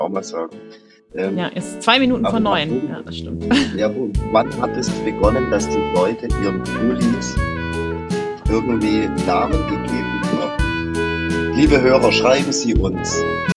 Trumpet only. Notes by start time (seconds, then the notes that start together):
4.18 A4
4.46 B4
4.54 A4
4.64 G#4
4.82 B4
4.91 A4
5.26 F#4
5.53 G#4
5.62 A4
6.31 F#4
6.59 F#4
6.66 B4
6.76 D5
7.02 C#5
7.11 B4
7.37 C#5
7.57 B4
7.92 A4
8.10 G#4
8.45 A4
8.73 B4
8.80 A4
8.91 G#4
9.17 A4
9.44 E5
9.51 D5
9.71 A4
9.88 B4
10.23 D5
10.58 B4
10.94 B4
11.30 B4
11.50 G#4
11.66 A4
12.95 G#4
13.11 C#5
13.46 B4